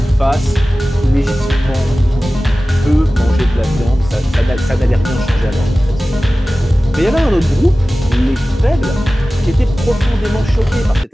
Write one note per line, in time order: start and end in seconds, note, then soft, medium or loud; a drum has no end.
0.00 11.03 F3 medium
0.00 11.03 G#3 medium
0.00 11.03 C4 medium
0.00 3.83 G#4 medium
0.09 0.13 F2 medium
0.09 kick loud
0.09 ride medium
0.09 tambourine medium
0.09 tambourine soft
0.22 0.31 F2 medium
0.22 tambourine soft
0.33 0.49 F1 loud
0.33 0.37 G2 loud
0.33 open hi-hat loud
0.33 ride medium
0.33 tambourine medium
0.46 0.52 D#2 medium
0.46 closed hi-hat soft
0.46 tambourine soft
0.56 0.71 F2 medium
0.56 kick loud
0.56 snare loud
0.56 clap loud
0.56 ride medium
0.56 tambourine medium
0.56 tambourine soft
0.69 0.75 D#2 medium
0.69 tambourine soft
0.80 0.96 F1 medium
0.80 0.87 F1 medium
0.80 open hi-hat loud
0.80 ride medium
0.80 tambourine medium
0.80 high woodblock medium
0.93 0.99 F2 medium
0.93 tambourine soft
1.03 1.18 G#2 loud
1.03 kick loud
1.03 ride medium
1.03 tambourine medium
1.03 tambourine soft
1.17 1.25 F2 medium
1.17 snare medium
1.17 tambourine soft
1.27 1.43 F1 medium
1.27 1.31 F3 loud
1.27 open hi-hat loud
1.27 ride medium
1.27 tambourine medium
1.27 high woodblock medium
1.40 1.46 G#3 medium
1.40 tambourine soft
1.51 1.55 F2 medium
1.51 kick loud
1.51 snare loud
1.51 clap loud
1.51 ride medium
1.51 tambourine medium
1.51 tambourine soft
1.64 1.70 C3 medium
1.64 closed hi-hat soft
1.74 1.90 F1 loud
1.74 1.89 F2 loud
1.74 open hi-hat loud
1.74 ride medium
1.74 tambourine medium
1.87 1.93 C3 medium
1.87 closed hi-hat soft
1.87 tambourine soft
1.98 2.13 F2 loud
1.98 kick loud
1.98 open hi-hat medium
1.98 ride medium
1.98 tambourine soft
2.11 2.17 D#3 medium
2.11 closed hi-hat soft
2.11 tambourine soft
2.22 2.38 F1 loud
2.22 2.26 F3 loud
2.22 open hi-hat loud
2.22 ride medium
2.22 tambourine medium
2.35 2.41 G#3 medium
2.35 tambourine soft
2.45 2.60 F2 medium
2.45 kick loud
2.45 snare loud
2.45 clap loud
2.45 ride medium
2.45 tambourine medium
2.45 tambourine soft
2.58 2.62 F1 medium
2.58 tambourine soft
2.69 2.85 F1 medium
2.69 2.83 F2 loud
2.69 snare soft
2.69 clap soft
2.69 open hi-hat loud
2.69 ride medium
2.69 tambourine medium
2.69 high woodblock medium
2.82 2.88 C3 medium
2.82 tambourine soft
2.93 3.07 F2 loud
2.93 kick loud
2.93 ride medium
2.93 tambourine medium
2.93 tambourine soft
3.06 3.11 D#3 medium
3.06 closed hi-hat soft
3.06 tambourine soft
3.16 3.32 C2 loud
3.16 3.23 F3 medium
3.16 open hi-hat loud
3.16 ride medium
3.16 tambourine medium
3.16 high woodblock medium
3.29 3.35 F3 medium
3.29 tambourine soft
3.40 3.47 D#3 medium
3.40 kick loud
3.40 snare loud
3.40 clap loud
3.40 ride medium
3.40 tambourine medium
3.40 tambourine soft
3.53 3.62 D#2 loud
3.63 3.79 F1 medium
3.63 3.78 D#3 medium
3.63 open hi-hat loud
3.63 ride medium
3.63 tambourine medium
3.77 3.80 F2 medium
3.77 tambourine soft
3.87 3.91 F2 medium
3.87 11.03 A#4 loud
3.87 kick loud
3.87 ride medium
3.87 tambourine medium
3.87 tambourine soft
4.00 4.09 F2 medium
4.00 tambourine soft
4.11 4.27 F1 loud
4.11 4.15 G2 loud
4.11 open hi-hat loud
4.11 ride medium
4.11 tambourine medium
4.24 4.30 D#2 medium
4.24 closed hi-hat soft
4.24 tambourine soft
4.34 4.49 F2 medium
4.34 kick loud
4.34 snare loud
4.34 clap loud
4.34 ride medium
4.34 tambourine medium
4.34 tambourine soft
4.47 4.53 D#2 medium
4.47 tambourine soft
4.58 4.74 F1 medium
4.58 4.65 F1 medium
4.58 open hi-hat loud
4.58 ride medium
4.58 tambourine medium
4.58 high woodblock medium
4.71 4.77 F2 medium
4.71 tambourine soft
4.81 4.96 G#2 loud
4.81 kick loud
4.81 ride medium
4.81 tambourine medium
4.81 tambourine soft
4.95 5.03 F2 medium
4.95 snare medium
4.95 tambourine soft
5.05 5.21 F1 medium
5.05 5.09 F3 loud
5.05 open hi-hat loud
5.05 ride medium
5.05 tambourine medium
5.05 high woodblock medium
5.18 5.24 G#3 medium
5.18 tambourine soft
5.29 5.33 F2 medium
5.29 kick loud
5.29 snare loud
5.29 clap loud
5.29 ride medium
5.29 tambourine medium
5.29 tambourine soft
5.42 5.48 C3 medium
5.42 closed hi-hat soft
5.52 5.68 F1 loud
5.52 5.67 F2 loud
5.52 open hi-hat loud
5.52 ride medium
5.52 tambourine medium
5.65 5.71 C3 medium
5.65 closed hi-hat soft
5.65 tambourine soft
5.76 5.91 F2 loud
5.76 kick loud
5.76 open hi-hat medium
5.76 ride medium
5.76 tambourine soft
5.89 5.95 D#3 medium
5.89 closed hi-hat soft
5.89 tambourine soft
6.00 6.16 F1 loud
6.00 6.04 F3 loud
6.00 open hi-hat loud
6.00 ride medium
6.00 tambourine medium
6.13 6.19 G#3 medium
6.13 tambourine soft
6.23 6.38 F2 medium
6.23 kick loud
6.23 snare loud
6.23 clap loud
6.23 ride medium
6.23 tambourine medium
6.23 tambourine soft
6.36 6.40 F1 medium
6.36 tambourine soft
6.47 6.63 F1 medium
6.47 6.61 F2 loud
6.47 snare soft
6.47 clap soft
6.47 open hi-hat loud
6.47 ride medium
6.47 tambourine medium
6.47 high woodblock medium
6.60 6.66 C3 medium
6.60 tambourine soft
6.70 6.85 F2 loud
6.70 kick loud
6.70 ride medium
6.70 tambourine medium
6.70 tambourine soft
6.83 6.89 D#3 medium
6.83 closed hi-hat soft
6.83 tambourine soft
6.94 7.10 F1 medium
6.94 6.98 F3 loud
6.94 open hi-hat loud
6.94 ride medium
6.94 tambourine medium
6.94 high woodblock medium
7.07 7.13 G#3 medium
7.07 closed hi-hat soft
7.07 tambourine soft
7.18 7.22 F2 medium
7.18 kick loud
7.18 snare loud
7.18 clap loud
7.18 ride medium
7.18 tambourine medium
7.18 tambourine soft
7.31 7.34 G#2 medium
7.41 7.57 F1 loud
7.41 7.56 F2 loud
7.41 open hi-hat loud
7.41 ride medium
7.41 tambourine medium
7.54 7.60 C3 medium
7.54 tambourine soft
7.65 7.69 F2 medium
7.65 kick loud
7.65 ride medium
7.65 tambourine medium
7.65 tambourine soft
7.78 7.87 F2 medium
7.78 tambourine soft
7.89 8.05 F1 loud
7.89 7.93 G2 loud
7.89 open hi-hat loud
7.89 ride medium
7.89 tambourine medium
8.02 8.07 D#2 medium
8.02 closed hi-hat soft
8.02 tambourine soft
8.12 8.27 F2 medium
8.12 kick loud
8.12 snare loud
8.12 clap loud
8.12 ride medium
8.12 tambourine medium
8.12 tambourine soft
8.25 8.31 D#2 medium
8.25 tambourine soft
8.36 8.43 F1 medium
8.36 8.52 F1 medium
8.36 open hi-hat loud
8.36 ride medium
8.36 tambourine medium
8.36 high woodblock medium
8.49 8.55 F2 medium
8.49 tambourine soft
8.59 8.74 G#2 loud
8.59 kick loud
8.59 ride medium
8.59 tambourine medium
8.59 tambourine soft
8.72 8.81 F2 medium
8.72 snare medium
8.72 tambourine soft
8.83 8.99 F1 medium
8.83 8.87 F3 loud
8.83 open hi-hat loud
8.83 ride medium
8.83 tambourine medium
8.83 high woodblock medium
8.96 9.02 G#3 medium
8.96 tambourine soft
9.07 9.11 F2 medium
9.07 kick loud
9.07 snare loud
9.07 clap loud
9.07 ride medium
9.07 tambourine medium
9.07 tambourine soft
9.20 9.26 C3 medium
9.20 closed hi-hat soft
9.30 9.46 F1 loud
9.30 9.45 F2 loud
9.30 open hi-hat loud
9.30 ride medium
9.30 tambourine medium
9.43 9.49 C3 medium
9.43 closed hi-hat soft
9.43 tambourine soft
9.54 9.69 F2 loud
9.54 kick loud
9.54 open hi-hat medium
9.54 ride medium
9.54 tambourine soft
9.67 9.73 D#3 medium
9.67 closed hi-hat soft
9.67 tambourine soft
9.78 9.94 F1 loud
9.78 9.82 F3 loud
9.78 open hi-hat loud
9.78 ride medium
9.78 tambourine medium
9.91 9.97 G#3 medium
9.91 tambourine soft
10.01 10.16 F2 medium
10.01 kick loud
10.01 snare loud
10.01 clap loud
10.01 ride medium
10.01 tambourine medium
10.15 10.18 F1 medium
10.15 tambourine soft
10.25 10.41 F1 medium
10.25 10.40 F2 loud
10.25 snare soft
10.25 clap soft
10.25 open hi-hat loud
10.25 ride medium
10.25 tambourine medium
10.25 high woodblock medium
10.38 10.44 C3 medium
10.38 tambourine soft
10.48 10.63 F2 loud
10.48 kick loud
10.48 snare medium
10.48 ride medium
10.48 tambourine medium
10.48 tambourine soft
10.55 snare medium
10.55 tambourine medium
10.62 10.67 D#3 medium
10.62 snare medium
10.62 tambourine medium
10.62 tambourine soft
10.67 snare medium
10.67 tambourine medium
10.72 10.88 F1 loud
10.72 10.76 F3 loud
10.72 open hi-hat loud
10.72 ride medium
10.72 tambourine medium
10.72 high woodblock medium
10.85 10.91 G#3 medium
10.85 kick medium
10.85 closed hi-hat soft
10.85 tambourine soft
10.96 11.00 F2 medium
10.96 kick loud
10.96 snare loud
10.96 clap loud
10.96 ride medium
10.96 tambourine medium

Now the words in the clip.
fasse, légitimement ou non, on peut manger de la viande, ça n'allait rien changer à leur vie chrétienne. Mais il y avait un autre groupe, les faibles, qui étaient profondément choqués par cette